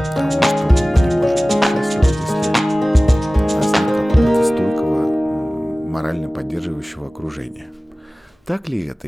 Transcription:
Already playing: twelve-string acoustic guitar D#3
0.04 shaker
0.16 twelve-string acoustic guitar C#4
0.31 shaker
0.43 twelve-string acoustic guitar G#3, clap, shaker
0.57 shaker
0.69 twelve-string acoustic guitar F4, kick
0.77 shaker
0.96 twelve-string acoustic guitar D#3, kick, shaker
1.10 shaker
1.22 twelve-string acoustic guitar C#4
1.37 shaker
1.49 twelve-string acoustic guitar G#3, shaker
1.63 clap, shaker
1.76 twelve-string acoustic guitar F4
1.90 shaker
2.02 twelve-string acoustic guitar D#3, kick, shaker
2.08 shaker
2.12 shaker
2.17 shaker
2.21 shaker
2.25 twelve-string acoustic guitar G#3, shaker
2.43 shaker
2.55 twelve-string acoustic guitar G#3, clap, shaker
2.69 shaker
2.82 twelve-string acoustic guitar C4
2.95 kick, shaker
3.08 twelve-string acoustic guitar D#3, kick, shaker
3.22 shaker
3.34 twelve-string acoustic guitar G#3, kick
3.49 shaker
3.61 twelve-string acoustic guitar G#3, shaker
3.75 clap, shaker
3.88 twelve-string acoustic guitar C4
4.10 twelve-string acoustic guitar D#3
4.14 twelve-string acoustic guitar A#3, kick
4.22 twelve-string acoustic guitar D#4
4.27 twelve-string acoustic guitar G4

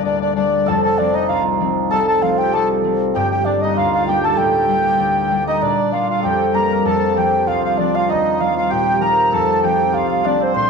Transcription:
Already playing: harp D1 G3 A#3 C4 D4
0.05 harp D2, accordion D4, flute D5
0.21 accordion D4, flute D5
0.35 harp G3 A#3 D4, accordion D4, flute D5
0.66 harp F1 F2, hammered dulcimer A4, accordion A4, flute A5
0.83 accordion A4, flute A5
0.97 harp F3 A3 C4, hammered dulcimer D4, accordion D4, flute D5
1.13 accordion D#4, hammered dulcimer D#4, flute D#5
1.28 harp C2, accordion F4, hammered dulcimer F4, flute F5
1.60 harp F3 A3 C4
1.91 harp C2, accordion A4, hammered dulcimer A4, flute A5
2.07 accordion A4, flute A5
2.21 harp F3 A3 C4, hammered dulcimer F4, accordion F4, flute F5
2.38 hammered dulcimer G4, accordion G4, flute G5
2.53 harp C2, hammered dulcimer A4, accordion A4, flute A5
2.84 harp F3 A3 C4
3.15 harp G1 G2, accordion G4, hammered dulcimer G4, flute G5
3.31 accordion G4, hammered dulcimer G4, flute G5
3.45 harp G3 A#3 D4, accordion D4, hammered dulcimer D4, flute D5
3.62 accordion D#4, hammered dulcimer D#4, flute D#5
3.76 harp D2, hammered dulcimer F4, accordion F4, flute F5
3.92 hammered dulcimer F4, accordion F4, flute F5
4.07 harp G3 A#3 D4, accordion G4, hammered dulcimer G4, flute G5
4.23 accordion A4, hammered dulcimer A4, flute A5
4.37 harp D1 D2, accordion G4, hammered dulcimer G4, flute G5
4.68 harp G3 A#3 D4
5.00 harp D2
5.30 harp G3 A#3 D4
5.47 hammered dulcimer D#4, accordion D#4, flute D#5
5.62 harp A#2, hammered dulcimer D4, accordion D4, flute D5
5.92 harp G3 A#3 D4, accordion F4, hammered dulcimer F4, flute F5
6.08 hammered dulcimer F4, accordion F4, flute F5
6.20 hammered dulcimer G4 A4, accordion G4, flute G5
6.24 harp F2
6.39 hammered dulcimer A4
6.54 harp G3 A#3 D4, accordion A#4, hammered dulcimer A#4, flute A#5
6.72 hammered dulcimer A#4
6.85 harp F2, hammered dulcimer A4, accordion A4, flute A5
7.16 harp F3 A3 C4, accordion G4, hammered dulcimer G4, flute G5
7.33 hammered dulcimer G4
7.47 harp C2, hammered dulcimer F4, accordion F4, flute F5
7.63 hammered dulcimer F4, accordion F4, flute F5
7.77 harp F3 A3 C4, hammered dulcimer D4, accordion D4, flute D5
7.94 accordion F4, hammered dulcimer F4, flute F5
8.08 harp D#2, accordion D#4, hammered dulcimer D#4, flute D#5
8.40 harp F3 G3 D#4, accordion F4, hammered dulcimer F4, flute F5
8.56 hammered dulcimer F4, accordion F4, flute F5
8.70 harp A#2, accordion G4, hammered dulcimer G4, flute G5
8.81 hammered dulcimer G4
8.92 hammered dulcimer G4
8.99 harp F3 G3, accordion A#4, hammered dulcimer A#4, flute A#5
9.04 harp D#4
9.32 harp F2, hammered dulcimer A4, accordion A4, flute A5
9.63 harp F3 A3 C4, accordion G4, hammered dulcimer G4, flute G5
9.79 hammered dulcimer G4
9.92 harp C2, hammered dulcimer F4, accordion F4, flute F5
10.10 hammered dulcimer F4, flute F5
10.24 harp F3 A3 C4, hammered dulcimer D4, accordion D4, flute D5
10.40 hammered dulcimer C4, accordion C4, flute C5
10.54 harp A#2, hammered dulcimer C5, accordion C5, flute C6

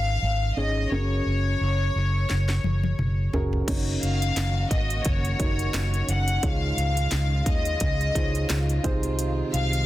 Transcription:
Already playing: fingered electric bass G#1, violin section F5
0.22 fingered electric bass G#1
0.57 fingered electric bass G#1, upright piano C#4 D#4 G#4 C#5, violin section D#5
0.91 fingered electric bass F#1, upright piano C#3 C#4 F#4 G#4 A#4, violin section C#5
1.26 fingered electric bass F#1
1.61 fingered electric bass F#1
1.96 fingered electric bass F#1
2.30 fingered electric bass F#1, snare
2.49 snare
2.64 fingered electric bass F#1, high tom
2.84 high tom
2.99 fingered electric bass F#1, mid tom
3.33 fingered electric bass F#1, upright piano C#4 F#4 G#4 A#4, floor tom
3.53 floor tom
3.67 fingered electric bass F#1, upright piano C#3 D#4 F#4 A#4 C#5, string section D#3 A#3 C#4 F#4, kick, closed hi-hat, crash
4.02 fingered electric bass F#1, violin section F5, closed hi-hat
4.22 closed hi-hat
4.36 fingered electric bass F#1, snare, closed hi-hat
4.71 fingered electric bass G#1, violin section D#5, kick, closed hi-hat
4.90 closed hi-hat
5.05 fingered electric bass F#1, violin section C#5, kick, closed hi-hat
5.25 closed hi-hat
5.39 fingered electric bass F#1, upright piano D#4 F#4 A#4 C#5, kick, closed hi-hat
5.59 closed hi-hat
5.74 fingered electric bass F#1, snare, closed hi-hat
5.94 closed hi-hat
6.08 fingered electric bass F#1, violin section F#5, closed hi-hat
6.28 closed hi-hat
6.43 upright piano G#2 D#4 F4 G#4 C#5, string section G#3 F4, violin section F5, kick, closed hi-hat
6.77 fingered electric bass C#2, closed hi-hat
6.97 closed hi-hat
7.11 fingered electric bass C#2, snare, closed hi-hat
7.46 fingered electric bass D#2, violin section D#5, kick, closed hi-hat
7.65 closed hi-hat
7.80 fingered electric bass C#2, kick, closed hi-hat
8.01 closed hi-hat
8.15 fingered electric bass C#2, upright piano D#4 F4 G#4 C5, kick, closed hi-hat
8.22 upright piano C#5
8.35 closed hi-hat
8.50 fingered electric bass C#2, snare, closed hi-hat
8.69 closed hi-hat
8.83 upright piano C3 D#4 F4 G#4 C5, string section D#3 G#3 C4, kick, closed hi-hat
9.03 closed hi-hat
9.19 closed hi-hat
9.54 fingered electric bass C2, violin section F5, closed hi-hat
9.73 closed hi-hat

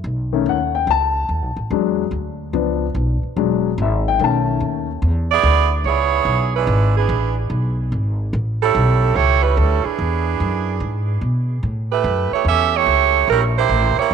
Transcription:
0.04 upright bass B1
0.33 grand piano D#3 A3 C#4
0.46 upright bass D#2, grand piano F#5
0.75 grand piano G5
0.87 upright bass C#2, grand piano A5
1.29 upright bass D#2
1.42 upright bass B1
1.56 upright bass A1
1.70 upright bass E2, grand piano F#3 G#3 D4
2.11 upright bass D2
2.53 upright bass C#2, grand piano F3 B3 D4
2.95 upright bass B1
3.23 muted upright bass stroke
3.36 upright bass E1, grand piano F#3 G#3 D4
3.78 upright bass G#1, grand piano E5
4.08 grand piano G5
4.19 upright bass B1, grand piano D#3 A3 C#4
4.24 grand piano A5
4.60 upright bass D#2
5.02 upright bass E2
5.31 saxophone section B3 E4 G#4 D5
5.43 upright bass D2
5.84 upright bass C#2, saxophone section B3 E4 G#4 C#5
6.25 upright bass B1
6.55 saxophone section G#3 D4 E4 B4
6.67 upright bass G#1
6.97 saxophone section E3 B3 D4 G#4
7.09 upright bass A1
7.50 upright bass B1
7.92 upright bass G#1
8.33 upright bass A1
8.62 saxophone section G3 C#4 E4 A4
8.75 upright bass B1
9.15 upright bass C#2, saxophone section A3 E4 G4 C#5
9.43 saxophone section G3 C#4 E4 B4
9.57 upright bass D2, saxophone section G3 C#4 E4 A4
9.84 saxophone section E3 B3 D4 G#4, muted upright bass stroke
9.99 upright bass E2
10.40 upright bass F#2
10.80 upright bass G#2
11.21 upright bass B2
11.63 upright bass A2
11.92 saxophone section A3 E4 G4 B4
12.04 upright bass F#2
12.31 saxophone section A3 E4 G4 C#5, muted upright bass stroke
12.45 upright bass E2, saxophone section C#4 G4 A4 E5
12.76 saxophone section A3 E4 G4 C#5
12.86 upright bass C#2
13.28 upright bass A#1, saxophone section G3 C#4 E4 A#4
13.58 saxophone section A#3 E4 G4 C5
13.69 upright bass A1
13.97 saxophone section A#3 E4 G4 C#5, muted upright bass stroke

